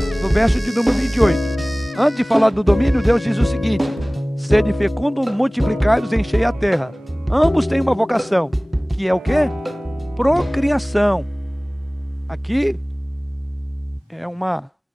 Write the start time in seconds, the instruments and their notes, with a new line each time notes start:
Already playing: analog synth bass E1, reed electric piano F#3 C#4 G#4 A4 E5, muted trumpet E5
0.11 muted trumpet C#5, closed hi-hat, muted conga
0.31 kick, muted conga
0.47 kick, closed hi-hat, high conga
0.68 high conga
0.85 analog synth bass G#1, snare, closed hi-hat, muted conga
1.04 high conga, low conga
1.21 analog synth bass C#2, reed electric piano C#3 C#4 D#4 B4, kick, closed hi-hat
1.25 reed electric piano D#5
1.29 reed electric piano E4
1.58 muted trumpet D#5, closed hi-hat, low conga
1.77 muted conga
1.95 muted trumpet B4, closed hi-hat, high conga
2.30 closed hi-hat, muted conga, high conga
2.34 snare
2.50 analog synth bass C#2, muted conga
2.67 analog synth bass C#2, reed electric piano C#3 C#4 E4 B4 C#5, muted trumpet C#5, kick, closed hi-hat, high conga, low conga
2.88 kick
3.04 kick, closed hi-hat, muted conga
3.24 analog synth bass C#3, muted conga
3.40 analog synth bass C#2, reed electric piano C#3 C#4 E4 B4, kick, closed hi-hat, high conga
3.44 reed electric piano C#5
3.61 analog synth bass D#2, high conga
3.79 analog synth bass C#2, snare, closed hi-hat
3.97 analog synth bass C#2, snare, high conga, low conga
4.14 analog synth bass C#3, closed hi-hat
4.49 analog synth bass C#2, reed electric piano C#3 C#4 E4 B4 C#5, kick, closed hi-hat
4.60 reed electric piano D#5
4.87 closed hi-hat
5.23 closed hi-hat
5.27 cross-stick
5.60 analog synth bass B1, reed electric piano C#3 C#4 E4 B4 D#5, clean electric guitar E4 A#4, kick, closed hi-hat
5.80 analog synth bass B1, clean electric guitar D#4 G#4, kick, cross-stick
5.97 clean electric guitar C#4 F#4, closed hi-hat
6.16 analog synth bass B1, kick
6.33 analog synth bass B1, clean electric guitar B3 E4, kick, closed hi-hat
6.54 clean electric guitar G#3 C#4
6.72 cross-stick, closed hi-hat
6.93 cross-stick
7.06 analog synth bass D#2, closed hi-hat
7.27 kick
7.43 analog synth bass E2, reed electric piano E3 D4 F#4 G4 E5, kick, closed hi-hat
7.80 closed hi-hat
8.15 closed hi-hat
8.19 cross-stick
8.53 analog synth bass D2, kick, closed hi-hat
8.73 analog synth bass D2, kick
8.90 kick, closed hi-hat
9.10 analog synth bass D2, clean electric guitar A3 D4
9.26 analog synth bass D2, reed electric piano E3 D4 G4 F#5 G5, clean electric guitar C#4 F#4, kick, closed hi-hat
9.46 clean electric guitar B3 E4, cross-stick
9.65 cross-stick, closed hi-hat
9.85 analog synth bass C#2
10.00 analog synth bass B1, closed hi-hat
10.30 reed electric piano C#3 C#4
10.36 analog synth bass C#2, reed electric piano E4, snare, floor tom, ride bell
10.42 reed electric piano B4 D#5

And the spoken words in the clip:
no verso de número 28. Antes de falar do domínio, Deus diz o seguinte: Sede fecundo, multiplicai-vos, enchei a terra. Ambos têm uma vocação, que é o quê? Procriação. Aqui é uma